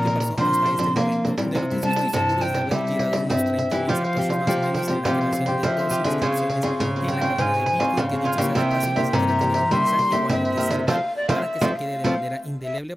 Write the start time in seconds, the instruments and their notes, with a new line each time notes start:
Already playing: nylon-string guitar A#2 F3 C4 D4, flute A#5
0.07 pandeiro
0.20 pandeiro
0.37 nylon-string guitar A#2 F3 C4 D4, flute C6, pandeiro
0.53 pandeiro
0.66 pandeiro
0.79 nylon-string guitar F3 C4 D4, pandeiro
0.96 nylon-string guitar F3 A#3, flute F5, pandeiro
1.12 pandeiro
1.24 nylon-string guitar F3 C4 D4, pandeiro
1.37 nylon-string guitar A#2 G3 C4 E4, pandeiro
1.55 nylon-string guitar C3, pandeiro
1.70 nylon-string guitar G3 C4 E4, pandeiro
1.83 nylon-string guitar G3 C4 E4, flute A5, pandeiro
1.96 pandeiro
2.13 nylon-string guitar G2 C3 G3 C4 E4, flute A5, pandeiro
2.29 pandeiro
2.41 flute G5, pandeiro
2.55 pandeiro
2.71 nylon-string guitar C3 G3 C4 E4, flute E5, pandeiro
2.87 pandeiro
2.99 pandeiro
3.13 nylon-string guitar G3 C4 E4, pandeiro
3.30 nylon-string guitar G2 C4, flute E5, pandeiro
3.46 pandeiro
3.58 pandeiro
3.71 nylon-string guitar E3 C4 F4 G4, pandeiro
3.88 nylon-string guitar F3, cavaquinho F4 G4 C5 F5, flute F5, pandeiro
4.04 cavaquinho C5 F5, pandeiro
4.16 nylon-string guitar C4 F4 G4, muted cavaquinho stroke, pandeiro
4.29 cavaquinho G4 C5 F5, pandeiro
4.47 nylon-string guitar C3 F3 C4 F4 G4, pandeiro
4.62 cavaquinho G4 C5 F5, pandeiro
4.74 flute G5, pandeiro
4.87 nylon-string guitar C4 F4 G4, cavaquinho G4 C5 F5, pandeiro
5.04 nylon-string guitar C3 F3 C4 F4 G4, cavaquinho F4 G4 C5 F5, flute F5, pandeiro
5.20 cavaquinho G4 C5 F5, pandeiro
5.32 muted cavaquinho stroke, pandeiro
5.46 nylon-string guitar C4 F4 G4, cavaquinho G4 C5 F5, pandeiro
5.63 nylon-string guitar C3 F3, flute E5, pandeiro
5.78 cavaquinho G4 C5 F5, pandeiro
5.90 cavaquinho F4 G4 C5 F5, pandeiro
6.04 nylon-string guitar D3 C4 F4 G#4, cavaquinho G4 C5 F5, pandeiro
6.21 nylon-string guitar C#3, cavaquinho F4 C5 C#5 F5, flute F5, pandeiro
6.37 cavaquinho C5 C#5 F5, pandeiro
6.49 muted cavaquinho stroke, pandeiro
6.62 nylon-string guitar C4 F4 G#4, cavaquinho C5 C#5 F5, pandeiro
6.80 nylon-string guitar G#2 C#3, pandeiro
6.95 nylon-string guitar C4 F4 G#4, cavaquinho C5 C#5 F5, pandeiro
7.08 flute G5, pandeiro
7.21 nylon-string guitar C4 F4 G#4, cavaquinho C5 C#5 F5, pandeiro
7.38 nylon-string guitar G#2 C#3 C4 F4 G#4, cavaquinho F4 C5 C#5 F5, flute G#5, pandeiro
7.53 cavaquinho C5 C#5 F5, pandeiro
7.66 muted cavaquinho stroke, pandeiro
7.79 nylon-string guitar C4 F4 G#4, cavaquinho C5 C#5 F5, pandeiro
7.97 nylon-string guitar G#2 C#3, flute F5, pandeiro
8.12 nylon-string guitar C4 F4 G#4, cavaquinho C5 C#5 F5, pandeiro
8.24 cavaquinho F4 C5 C#5 F5, pandeiro
8.37 nylon-string guitar C#3 A#3 E4 G4, cavaquinho C5 C#5 F5, pandeiro
8.54 nylon-string guitar C3, cavaquinho E4 A#4 C5 E5, flute G5, pandeiro
8.70 cavaquinho A#4 C5 E5, pandeiro
8.83 muted cavaquinho stroke, pandeiro
8.96 nylon-string guitar A#3 E4 G4, cavaquinho A#4 C5 E5, pandeiro
9.14 nylon-string guitar G2 C3, flute A#5, pandeiro
9.29 cavaquinho A#4 C5 E5, pandeiro
9.41 nylon-string guitar A#3 E4 G4, pandeiro
9.54 cavaquinho A#4 C5 E5, pandeiro
9.71 nylon-string guitar C3 G3 A#3 E4 G4, cavaquinho E4 A#4 C5 E5, flute C6, pandeiro
9.86 cavaquinho A#4 C5 E5, pandeiro
9.99 pandeiro
10.12 nylon-string guitar A#3 E4 G4, cavaquinho A#4 C5 E5, pandeiro
10.30 nylon-string guitar G2 C4, flute E5, pandeiro
10.44 cavaquinho A#4 C5 E5, pandeiro
10.56 nylon-string guitar A#3 E4 G4, cavaquinho E4 A#4 C5 E5, pandeiro
10.70 nylon-string guitar C3, cavaquinho A#4 C5 E5, pandeiro
10.87 nylon-string guitar F3 A3 C4 F4, cavaquinho A4 C5 F5, flute F5, pandeiro
11.16 flute D5
11.28 nylon-string guitar F3 A3 C4 F4, cavaquinho A4 C5 F5, flute E5, pandeiro
11.61 nylon-string guitar F3 A3 C4 F4, cavaquinho A4 C5 F5, pandeiro
11.75 flute F5
12.04 nylon-string guitar F3 A3 C4 F4, cavaquinho A4 C5 F5, pandeiro
12.63 flute E5